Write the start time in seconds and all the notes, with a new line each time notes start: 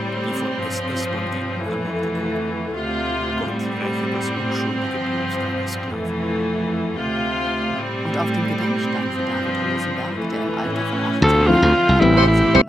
Already playing: A2 G3 C4
0.60 G2 F3
1.67 F2 E3 A3
2.72 D2 C3 F4
3.50 A2 G3 C4
4.83 G2 F3
5.90 F2 E3 A3
6.95 D2 C3 F4
7.75 A2 G3 C4
9.07 G2 F3
10.15 F2 E3 A3
10.70 A2 C#4
11.21 D2 D3 C4 F4 A4
11.47 F3 C4 E4 F4
11.62 D2 C4 E4
11.89 C2
12.01 A1 G3 A3 B3 C4 E4 G4
12.16 G4 A4 C5
12.27 B3 C4 E4
12.42 A2 E3
12.54 C2 G3 B3 C4 G4 A4 C5